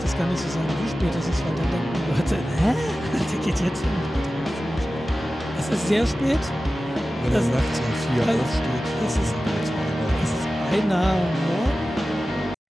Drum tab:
CC |----------------|----------------|----------------|x---------------|
RD |x-x-x-x-x-x-x-x-|x-x-x-x-x-x-x-x-|x-x-x-x-x-x-x-x-|----------------|
HH |----------------|----------------|----------------|----o---o---o---|
SD |----o-------o---|---oo-------o---|----o-------o---|----o-------o---|
BD |o-----o-o-o---o-|o-----o-o-o---o-|o-----o-o-o---o-|o-----o---o-----|

CC |----------------|
RD |----------------|
HH |o---o---o---o---|
SD |----o-------o---|
BD |o-----o---o-----|